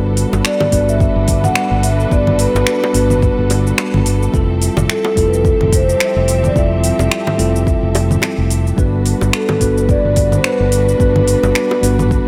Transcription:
Already playing: fretless electric bass G1, tine electric piano G3 B3 D4 F#4 B4, string section G3 D4 F#4 A4 B4
0.17 open hi-hat, shaker
0.33 fretless electric bass G1, high bongo, shaker
0.45 vibraphone D5, finger snap, shaker
0.60 high bongo, low conga
0.71 fretless electric bass G1, tine electric piano G3 B3 D4 F#4 B4, kick, open hi-hat, shaker
0.89 vibraphone E5, shaker
1.00 kick, shaker
1.16 fretless electric bass G1
1.28 kick, open hi-hat, shaker
1.44 vibraphone F#5, low conga, shaker
1.55 finger snap, shaker
1.71 fretless electric bass G1
1.83 vibraphone E5, open hi-hat, shaker
2.00 shaker
2.10 fretless electric bass G1, tine electric piano G3 B3 D4 F#4 B4, vibraphone D5, kick, shaker
2.27 low conga
2.39 vibraphone B4, open hi-hat, shaker
2.55 fretless electric bass G1, high bongo, shaker
2.67 vibraphone B4, finger snap, shaker
2.84 high bongo
2.93 fretless electric bass G1, tine electric piano G3 B3 D4 F#4 B4, open hi-hat, shaker
3.10 low conga, shaker
3.22 kick, shaker
3.39 fretless electric bass G1
3.50 open hi-hat, high bongo, shaker
3.67 shaker
3.78 finger snap, high bongo, shaker
3.94 fretless electric bass G1, low conga
4.06 open hi-hat, shaker
4.23 shaker
4.32 fretless electric bass F1, string section F3 C4 G4 E5, tine electric piano G3 C4 E4 F4 A4, kick, shaker
4.62 open hi-hat, shaker
4.77 fretless electric bass F1, high bongo, low conga, shaker
4.90 vibraphone A4, finger snap, shaker
5.05 high bongo
5.15 fretless electric bass F1, tine electric piano G3 C4 E4 F4 A4, kick, open hi-hat, shaker
5.27 vibraphone B4
5.33 vibraphone A4, shaker
5.45 kick, shaker
5.61 fretless electric bass F1, low conga
5.73 vibraphone C5, kick, open hi-hat, shaker
5.89 shaker
6.00 finger snap, shaker
6.16 fretless electric bass F1
6.28 open hi-hat, shaker
6.44 vibraphone D5, low conga, shaker
6.54 fretless electric bass F1, tine electric piano G3 C4 E4 F4 A4, kick, shaker
6.59 vibraphone E5
6.84 open hi-hat, shaker
6.99 fretless electric bass F1, high bongo, shaker
7.12 finger snap, shaker
7.27 high bongo, low conga
7.37 fretless electric bass F1, tine electric piano G3 C4 E4 F4 A4, open hi-hat, shaker
7.56 shaker
7.67 kick, shaker
7.83 fretless electric bass F1
7.95 open hi-hat, high bongo, shaker
8.11 low conga, shaker
8.22 finger snap, high bongo, shaker
8.38 fretless electric bass F1
8.50 open hi-hat, shaker
8.67 shaker
8.76 fretless electric bass G1, tine electric piano G3 B3 D4 F#4 B4, string section G3 D4 F#4 A4 B4, kick, shaker
9.06 open hi-hat, shaker
9.21 fretless electric bass G1, high bongo, shaker
9.33 vibraphone A4, finger snap, shaker
9.49 high bongo, low conga
9.59 fretless electric bass G1, tine electric piano G3 B3 D4 F#4 B4, kick, open hi-hat, shaker
9.78 vibraphone B4, shaker
9.89 vibraphone D5, kick, shaker
10.05 fretless electric bass G1
10.16 kick, open hi-hat, shaker
10.32 vibraphone C5, low conga, shaker
10.44 vibraphone B4, finger snap, shaker
10.60 fretless electric bass G1
10.72 vibraphone B4, open hi-hat, shaker
10.89 shaker
10.99 fretless electric bass G1, tine electric piano G3 B3 D4 F#4 B4, kick, shaker
11.16 low conga
11.28 open hi-hat, shaker
11.43 fretless electric bass G1, high bongo, shaker
11.55 finger snap, shaker
11.71 high bongo
11.82 fretless electric bass G1, tine electric piano G3 B3 D4 F#4 B4, open hi-hat, shaker
11.99 low conga, shaker
12.11 kick, shaker

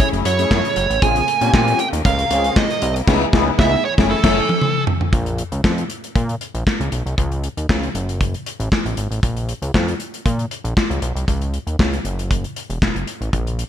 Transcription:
Already playing: string section A2 A3 E4, analog polysynth A3 C#4 E4 G#4
0.00 kick, closed hi-hat
0.13 analog synth bass F#1, closed hi-hat
0.25 analog synth bass F#2, lead electric guitar C#5, closed hi-hat
0.38 analog polysynth A3 C#4 E4 G#4, closed hi-hat
0.51 analog synth bass F#2, kick, snare, clap
0.65 closed hi-hat
0.76 analog synth bass F#1, closed hi-hat
0.90 analog synth bass A1, closed hi-hat
1.01 analog synth bass A#1, string section C#3 A#3, analog polysynth C4 C#4 F4 G#4, lead electric guitar G#5, kick, closed hi-hat
1.16 closed hi-hat
1.28 closed hi-hat
1.41 analog synth bass A#2, analog polysynth C4 C#4 F4 G4, closed hi-hat
1.53 analog synth bass A#2, lead electric guitar G#5, kick, snare, clap
1.68 closed hi-hat
1.79 lead electric guitar G5, closed hi-hat
1.93 analog synth bass D#2, closed hi-hat
2.05 analog synth bass C#2, lead electric guitar F5, kick, closed hi-hat
2.19 closed hi-hat
2.30 analog synth bass C#2, analog polysynth C4 C#4 F4 G#4, closed hi-hat
2.44 closed hi-hat
2.56 lead electric guitar D#5, kick, snare, clap
2.70 closed hi-hat
2.82 analog synth bass C2, closed hi-hat
2.96 closed hi-hat
3.07 analog synth bass C#2, analog polysynth B3 D#4 E4 G#4, string section B3 D#4 E4, kick, snare, crash
3.33 analog synth bass C#2, analog polysynth B3 D#4 E4 G#4, kick, snare
3.59 analog synth bass C#2, analog polysynth B3 D#4 E4 G#4, lead electric guitar E5, kick, snare
3.85 string section E3 A3 G#5, lead electric guitar C#5
3.98 analog synth bass F#1, analog polysynth A3 C#4 E4 G#4, kick, snare
4.11 lead electric guitar A4
4.23 analog synth bass F#1, analog polysynth A3 C#4 E4 A4, kick, snare, crash
4.49 high tom
4.62 mid tom
4.87 floor tom
5.01 floor tom
5.13 analog synth bass A#1, kick, closed hi-hat
5.26 closed hi-hat
5.38 closed hi-hat
5.52 analog synth bass C#2, closed hi-hat
5.64 analog synth bass F2, kick, snare, clap
5.78 closed hi-hat
5.90 closed hi-hat
6.04 closed hi-hat
6.16 analog synth bass A#2, kick, closed hi-hat
6.29 closed hi-hat
6.41 closed hi-hat
6.54 analog synth bass A#1, closed hi-hat
6.67 kick, snare, clap
6.80 analog synth bass C#2, closed hi-hat
6.92 analog synth bass B1, closed hi-hat
7.06 analog synth bass C2, closed hi-hat
7.18 analog synth bass C#2, kick, closed hi-hat
7.32 closed hi-hat
7.44 closed hi-hat
7.57 analog synth bass D#2, closed hi-hat
7.69 analog synth bass C#2, kick, snare, clap
7.83 closed hi-hat
7.95 analog synth bass F#1, closed hi-hat
8.09 closed hi-hat
8.21 kick, closed hi-hat
8.34 closed hi-hat
8.46 closed hi-hat
8.60 analog synth bass A1, closed hi-hat
8.72 kick, snare, clap
8.85 analog synth bass A1, closed hi-hat
8.97 analog synth bass G#1, closed hi-hat
9.11 analog synth bass A1, closed hi-hat
9.23 analog synth bass A#1, kick, closed hi-hat
9.37 closed hi-hat
9.49 closed hi-hat
9.62 analog synth bass C#2, closed hi-hat
9.74 analog synth bass F2, kick, snare, clap
9.88 closed hi-hat
10.00 closed hi-hat
10.14 closed hi-hat
10.26 analog synth bass A#2, kick, closed hi-hat
10.39 closed hi-hat
10.51 closed hi-hat
10.64 analog synth bass A#1, closed hi-hat
10.77 kick, snare, clap
10.90 analog synth bass C#2, closed hi-hat
11.02 analog synth bass B1, closed hi-hat
11.16 analog synth bass C2, closed hi-hat
11.28 analog synth bass C#2, kick, closed hi-hat
11.41 closed hi-hat
11.54 closed hi-hat
11.67 analog synth bass D#2, closed hi-hat
11.79 analog synth bass C#2, kick, snare, clap
11.93 closed hi-hat
12.05 analog synth bass F#1, closed hi-hat
12.19 closed hi-hat
12.31 kick, closed hi-hat
12.44 closed hi-hat
12.56 closed hi-hat
12.70 analog synth bass E1, closed hi-hat
12.82 analog synth bass E1, kick, snare, clap
12.95 analog synth bass F#1, closed hi-hat
13.07 closed hi-hat
13.21 analog synth bass A1, closed hi-hat
13.33 analog synth bass A#1, kick, closed hi-hat
13.47 closed hi-hat
13.59 closed hi-hat

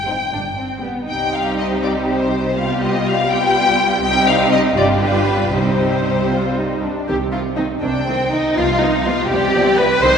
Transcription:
Already playing: double bass section G1, cello section G2, violin section G5
0.08 viola section G3 C4, violin section D#4 C5
0.33 double bass section G1, cello section G2, violin section D4
0.59 violin section C4
0.84 viola section G3 B3, violin section B3
1.09 double bass section C2, cello section C3, viola section G3 C4, violin section D#4 G4 G5
1.34 violin section F5
1.59 violin section D#5
1.84 violin section D5
2.07 violin section C5
2.56 viola section G3 B3, violin section F4 G4 F5
2.82 violin section D#5
3.07 violin section F5
3.30 viola section G3 B3, violin section F4 G4 G5
4.03 double bass section C2, cello section C3, viola section G3 C4, violin section D#4 G4 G5
4.27 violin section F5
4.52 violin section D#5
4.77 double bass section G1, cello section G2, viola section G3 D4, violin section F4 G4 D5
5.02 violin section B4
5.53 double bass section C2, cello section C3, viola section G3 C4, violin section D#4 G4 C5
6.30 violin section F4
6.57 violin section D#4
6.83 violin section D4
7.08 double bass section C2, cello section C3, viola section D#3 C4, violin section G4
7.33 viola section D#3 C4, violin section F4
7.57 viola section D#3 C4, violin section D#4
7.82 double bass section C2, cello section C3, viola section D#3 C4, violin section D4 G5
8.07 viola section D#3 C4, violin section C4
8.32 viola section D#3 C4, violin section D#4
8.57 double bass section C2, cello section C3, viola section F3 B3, violin section F4 F5
8.81 viola section F3 B3, violin section D#4
9.05 viola section F3 B3, violin section F4
9.28 double bass section C2, cello section C3, viola section F3 B3, violin section G4 D5
9.55 viola section F3 B3
9.77 viola section F3 B3, violin section B4
10.02 double bass section C2, cello section C3, viola section D#3 C4, violin section C5 D#5

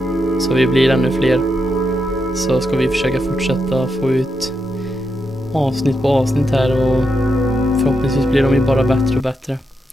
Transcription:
Already playing: synth drone F#1, ambient pad F#3 C#4 E4 G#4 A4, harmonium F#3
4.28 synth drone A1, ambient pad A2
4.46 ambient pad A3
4.58 ambient pad C4
5.10 ambient pad F#4
5.70 ambient pad B4

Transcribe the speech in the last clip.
så vi blir ännu fler. Så ska vi försöka fortsätta få ut avsnitt på avsnitt här och förhoppningsvis blir de ju bara bättre och bättre.